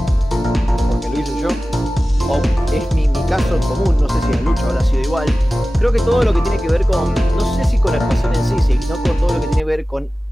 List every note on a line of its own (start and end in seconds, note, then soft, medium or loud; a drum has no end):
0.00 0.84 A4 medium
0.00 0.84 E5 medium
0.00 3.62 A5 medium
0.07 2.63 D4 medium
0.07 kick loud
0.07 closed hi-hat medium
0.07 tambourine soft
0.19 1.97 A#4 medium
0.19 closed hi-hat soft
0.19 tambourine soft
0.31 0.42 A#1 loud
0.31 0.43 A#2 medium
0.31 0.43 D4 medium
0.31 0.43 F4 medium
0.31 0.43 A4 medium
0.31 0.43 A#4 medium
0.31 open hi-hat medium
0.31 tambourine medium
0.44 0.65 A#1 medium
0.44 0.56 A#2 medium
0.44 0.56 D4 medium
0.44 0.56 F4 medium
0.44 0.56 A4 medium
0.44 0.56 A#4 loud
0.44 open hi-hat medium
0.44 tambourine soft
0.55 kick loud
0.55 snare loud
0.55 closed hi-hat medium
0.55 tambourine soft
0.68 0.76 A#1 medium
0.68 0.76 A#2 medium
0.68 0.76 D4 medium
0.68 0.76 F4 medium
0.68 0.76 A4 medium
0.68 0.76 A#4 loud
0.68 closed hi-hat soft
0.68 tambourine soft
0.78 0.98 A#1 medium
0.78 1.00 A#2 medium
0.78 1.00 D4 medium
0.78 1.00 F4 medium
0.78 1.00 A4 medium
0.78 1.00 A#4 medium
0.78 kick medium
0.78 open hi-hat medium
0.78 tambourine medium
0.91 closed hi-hat soft
0.91 tambourine soft
1.02 closed hi-hat medium
1.02 tambourine medium
1.15 snare soft
1.15 closed hi-hat soft
1.15 tambourine soft
1.26 open hi-hat medium
1.26 tambourine medium
1.39 closed hi-hat soft
1.39 tambourine soft
1.49 snare loud
1.49 closed hi-hat medium
1.49 tambourine soft
1.62 closed hi-hat soft
1.62 tambourine soft
1.73 1.85 A#1 loud
1.73 1.87 D4 medium
1.73 1.87 F4 medium
1.73 1.87 A4 medium
1.73 1.87 A#4 medium
1.73 open hi-hat medium
1.73 tambourine medium
1.86 closed hi-hat soft
1.86 tambourine soft
1.96 4.47 F4 medium
1.96 kick loud
1.96 closed hi-hat medium
1.96 crash medium
1.96 tambourine soft
2.08 4.48 E5 medium
2.08 closed hi-hat soft
2.20 2.31 F1 medium
2.20 2.32 F3 medium
2.20 2.31 E4 medium
2.20 2.32 F4 medium
2.20 2.32 A4 medium
2.20 2.32 C5 medium
2.20 open hi-hat loud
2.20 tambourine medium
2.33 2.54 F1 medium
2.33 2.45 F3 medium
2.33 2.45 E4 medium
2.33 2.45 F4 medium
2.33 2.45 A4 medium
2.33 2.45 C5 medium
2.33 closed hi-hat soft
2.33 tambourine soft
2.44 kick loud
2.44 snare loud
2.44 closed hi-hat medium
2.44 tambourine soft
2.57 2.65 F1 medium
2.57 2.65 F3 medium
2.57 2.65 E4 medium
2.57 2.65 F4 medium
2.57 2.65 A4 medium
2.57 2.65 D5 loud
2.57 closed hi-hat soft
2.67 2.79 F1 medium
2.67 2.82 F3 medium
2.67 2.82 E4 medium
2.67 2.82 F4 medium
2.67 2.82 A4 medium
2.67 2.82 C5 medium
2.67 open hi-hat loud
2.67 tambourine medium
2.81 closed hi-hat soft
2.81 tambourine soft
2.91 kick loud
2.91 closed hi-hat medium
2.91 tambourine soft
3.04 closed hi-hat soft
3.15 3.36 F1 medium
3.15 3.29 F3 medium
3.15 3.29 E4 medium
3.15 3.29 F4 medium
3.15 3.29 A4 medium
3.15 3.29 D5 medium
3.15 open hi-hat loud
3.15 tambourine medium
3.27 closed hi-hat soft
3.27 tambourine soft
3.38 4.07 A#1 medium
3.38 4.07 A#2 medium
3.38 4.07 C#4 medium
3.38 4.07 F4 medium
3.38 4.07 A#4 medium
3.38 4.07 C5 loud
3.38 kick loud
3.38 snare loud
3.38 closed hi-hat medium
3.38 tambourine soft
3.52 closed hi-hat soft
3.52 tambourine soft
3.62 5.75 C#4 medium
3.62 open hi-hat loud
3.62 tambourine medium
3.72 6.51 C5 medium
3.72 closed hi-hat soft
3.72 tambourine soft
3.80 5.75 A#5 medium
3.85 kick loud
3.85 closed hi-hat medium
3.85 tambourine medium
3.99 closed hi-hat soft
4.09 4.20 A#1 medium
4.09 4.20 A#2 medium
4.09 4.20 C#4 medium
4.09 4.20 F4 medium
4.09 4.20 A#4 medium
4.09 4.20 C5 medium
4.09 open hi-hat loud
4.09 tambourine medium
4.22 4.43 A#1 medium
4.22 4.34 A#2 medium
4.22 4.34 C#4 medium
4.22 4.34 F4 medium
4.22 4.34 A#4 medium
4.22 4.34 C5 loud
4.22 open hi-hat medium
4.22 tambourine soft
4.33 kick loud
4.33 snare loud
4.33 closed hi-hat medium
4.33 tambourine soft
4.46 4.54 A#1 loud
4.46 4.54 A#2 medium
4.46 4.54 C#4 medium
4.46 4.54 F4 medium
4.46 4.54 A#4 medium
4.46 4.54 C5 loud
4.46 closed hi-hat soft
4.56 4.76 A#1 loud
4.56 4.78 A#2 medium
4.56 4.78 C#4 medium
4.56 4.78 F4 medium
4.56 4.78 A#4 medium
4.56 4.78 C5 medium
4.56 open hi-hat loud
4.56 tambourine medium
4.69 closed hi-hat soft
4.69 tambourine soft
4.80 kick loud
4.80 closed hi-hat medium
4.80 tambourine soft
4.93 snare soft
4.93 closed hi-hat soft
5.04 open hi-hat loud
5.04 tambourine medium
5.17 closed hi-hat soft
5.17 tambourine soft
5.27 kick loud
5.27 snare loud
5.27 closed hi-hat medium
5.27 tambourine medium
5.41 closed hi-hat soft
5.41 tambourine soft
5.51 5.63 A#1 medium
5.51 5.65 C#4 medium
5.51 5.65 F4 medium
5.51 5.65 A#4 medium
5.51 5.65 C5 medium
5.51 open hi-hat loud
5.51 tambourine medium
5.64 closed hi-hat soft
5.64 tambourine soft
5.75 8.30 A4 medium
5.75 kick loud
5.75 closed hi-hat medium
5.75 tambourine medium
5.85 9.60 A5 medium
5.85 closed hi-hat soft
5.98 6.09 F1 medium
5.98 6.09 F3 medium
5.98 6.09 E4 medium
5.98 6.09 F4 medium
5.98 6.09 A4 medium
5.98 6.09 C5 medium
5.98 open hi-hat loud
5.98 tambourine medium
6.02 8.40 E5 medium
6.11 6.32 F1 medium
6.11 6.23 F3 medium
6.11 6.23 E4 medium
6.11 6.23 F4 medium
6.11 6.23 A4 medium
6.11 6.23 C5 medium
6.11 closed hi-hat soft
6.11 tambourine soft
6.22 kick loud
6.22 snare loud
6.22 closed hi-hat medium
6.22 tambourine medium
6.35 6.43 F1 medium
6.35 6.43 F3 medium
6.35 6.43 E4 medium
6.35 6.43 F4 medium
6.35 6.43 A4 medium
6.35 6.43 D5 loud
6.35 closed hi-hat soft
6.45 6.57 F1 loud
6.45 6.60 F3 medium
6.45 6.60 E4 medium
6.45 6.60 F4 medium
6.45 6.60 A4 medium
6.45 6.60 C5 medium
6.45 open hi-hat loud
6.45 tambourine medium
6.59 closed hi-hat soft
6.59 tambourine soft
6.69 kick loud
6.69 closed hi-hat medium
6.69 tambourine soft
6.82 closed hi-hat soft
6.92 7.14 F1 loud
6.92 7.07 F3 medium
6.92 7.07 E4 medium
6.92 7.07 F4 medium
6.92 7.07 A4 medium
6.92 7.07 D5 medium
6.92 open hi-hat loud
6.92 tambourine medium
7.06 closed hi-hat soft
7.06 tambourine soft
7.16 7.60 F1 medium
7.16 7.62 F3 medium
7.16 7.62 E4 medium
7.16 7.62 F4 medium
7.16 7.62 A4 medium
7.16 7.62 C5 loud
7.16 kick loud
7.16 snare loud
7.16 closed hi-hat medium
7.16 tambourine medium
7.30 closed hi-hat soft
7.30 tambourine soft
7.40 open hi-hat loud
7.40 tambourine medium
7.53 closed hi-hat soft
7.53 tambourine soft
7.64 9.60 D4 medium
7.64 kick loud
7.64 closed hi-hat medium
7.64 tambourine medium
7.76 9.53 A#4 medium
7.76 closed hi-hat soft
7.87 7.98 A#1 loud
7.87 7.98 A#2 medium
7.87 7.98 D4 medium
7.87 7.98 F4 medium
7.87 7.98 A4 medium
7.87 7.98 A#4 medium
7.87 open hi-hat loud
7.87 tambourine medium
8.00 8.21 A#1 medium
8.00 8.12 A#2 medium
8.00 8.12 D4 medium
8.00 8.12 F4 medium
8.00 8.12 A4 medium
8.00 8.12 A#4 medium
8.00 open hi-hat medium
8.00 tambourine soft
8.11 kick loud
8.11 snare loud
8.11 closed hi-hat medium
8.11 tambourine medium
8.24 8.32 A#1 loud
8.24 8.32 A#2 medium
8.24 8.32 D4 medium
8.24 8.32 F4 medium
8.24 8.32 A4 medium
8.24 8.32 A#4 loud
8.24 closed hi-hat soft
8.34 8.53 A#1 loud
8.34 8.56 A#2 medium
8.34 8.56 D4 medium
8.34 8.56 F4 medium
8.34 8.56 A4 medium
8.34 8.56 A#4 medium
8.34 open hi-hat loud
8.34 tambourine medium
8.48 closed hi-hat soft
8.48 tambourine soft
8.58 kick loud
8.58 closed hi-hat medium
8.58 tambourine medium
8.71 snare soft
8.71 closed hi-hat soft
8.71 tambourine soft
8.82 open hi-hat loud
8.82 tambourine medium
8.95 closed hi-hat soft
8.95 tambourine soft
9.05 kick loud
9.05 snare loud
9.05 closed hi-hat medium
9.05 tambourine medium
9.18 closed hi-hat soft
9.18 tambourine soft
9.29 9.41 A#1 medium
9.29 9.43 D4 medium
9.29 9.43 F4 medium
9.29 9.43 A4 medium
9.29 9.43 A#4 medium
9.29 open hi-hat loud
9.29 tambourine medium
9.42 closed hi-hat soft
9.42 tambourine soft
9.52 9.60 F4 medium
9.52 kick loud
9.52 closed hi-hat medium
9.52 tambourine soft
9.52 shaker soft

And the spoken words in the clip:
porque lo hice yo, o es mi, mi caso común, no sé si a Lucho habrá sido igual, creo que todo lo que tiene que ver con, no sé si con actuación en sí, sino con todo lo que tiene que ver con